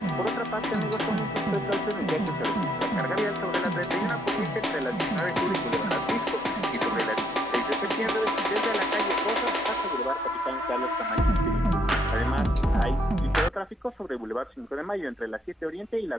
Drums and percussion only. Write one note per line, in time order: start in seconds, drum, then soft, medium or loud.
0.02 mid tom medium
0.09 closed hi-hat medium
0.27 snare soft
0.45 closed hi-hat medium
0.64 snare medium
0.74 mid tom medium
0.74 tambourine soft
0.82 closed hi-hat medium
0.92 tambourine medium
1.00 snare medium
1.10 mid tom medium
1.18 closed hi-hat medium
1.36 snare medium
1.47 mid tom medium
1.54 closed hi-hat medium
1.72 snare medium
1.91 closed hi-hat medium
2.01 mid tom medium
2.09 snare medium
2.19 mid tom medium
2.27 closed hi-hat medium
2.27 tambourine medium
2.45 snare medium
2.56 mid tom medium
2.63 closed hi-hat medium
2.81 snare medium
2.92 mid tom medium
2.99 closed hi-hat medium
3.18 snare medium
3.36 closed hi-hat medium
3.54 snare medium
3.65 mid tom medium
3.65 tambourine soft
3.72 closed hi-hat medium
3.83 tambourine medium
3.91 snare medium
4.02 mid tom medium
4.09 closed hi-hat medium
4.09 tambourine soft
4.28 snare medium
4.38 mid tom medium
4.45 closed hi-hat medium
4.64 snare medium
4.82 closed hi-hat medium
4.92 mid tom soft
5.00 snare medium
5.11 mid tom medium
5.18 closed hi-hat medium
5.18 tambourine medium
5.29 closed hi-hat soft
5.36 kick medium
5.36 snare medium
5.47 mid tom medium
5.55 snare medium
5.55 closed hi-hat medium
5.72 kick loud
5.72 snare medium
5.83 mid tom medium
5.91 snare medium
5.91 closed hi-hat medium
6.09 kick medium
6.09 snare medium
6.27 snare medium
6.27 closed hi-hat medium
6.45 kick loud
6.45 snare medium
6.56 mid tom medium
6.56 tambourine soft
6.63 snare medium
6.63 closed hi-hat medium
6.74 tambourine medium
6.81 kick loud
6.81 snare medium
6.92 mid tom medium
6.99 snare medium
6.99 closed hi-hat medium
7.18 kick loud
7.18 snare medium
7.36 snare medium
7.36 closed hi-hat medium
7.54 kick loud
7.54 snare medium
7.72 snare medium
7.72 closed hi-hat medium
7.83 mid tom medium
7.90 kick loud
7.90 snare medium
8.01 mid tom medium
8.09 snare medium
8.09 closed hi-hat medium
8.09 tambourine medium
8.27 kick medium
8.27 snare medium
8.38 snare medium
8.38 mid tom medium
8.45 snare medium
8.45 closed hi-hat medium
8.56 snare medium
8.63 kick loud
8.63 snare loud
8.74 snare medium
8.74 mid tom medium
8.82 snare medium
8.82 closed hi-hat medium
8.92 snare medium
8.99 kick loud
8.99 snare loud
9.10 snare medium
9.18 snare loud
9.18 closed hi-hat medium
9.29 snare medium
9.36 kick medium
9.36 snare loud
9.47 snare medium
9.47 mid tom medium
9.47 tambourine soft
9.55 snare medium
9.55 closed hi-hat medium
9.65 snare medium
9.65 tambourine medium
11.18 kick loud
11.29 mid tom medium
11.36 closed hi-hat medium
11.65 mid tom medium
11.72 closed hi-hat medium
11.90 clap loud
12.09 closed hi-hat medium
12.38 mid tom medium
12.38 tambourine soft
12.45 kick loud
12.45 closed hi-hat medium
12.56 tambourine medium
12.63 kick loud
12.74 mid tom medium
12.82 closed hi-hat medium
13.11 mid tom medium
13.18 closed hi-hat medium
13.36 clap loud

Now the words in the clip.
Por otra parte, amigos, tomen sus precauciones ya que se registra carga vial sobre la 31 Poniente entre la 19 Sur y Boulevard Atlisco y sobre la 16 de septiembre desde la calle Rosas hasta Boulevard Capitán Carlos Camacho Espíritu. Además, hay ligero tráfico sobre Boulevard 5 de Mayo entre la 7 Oriente y la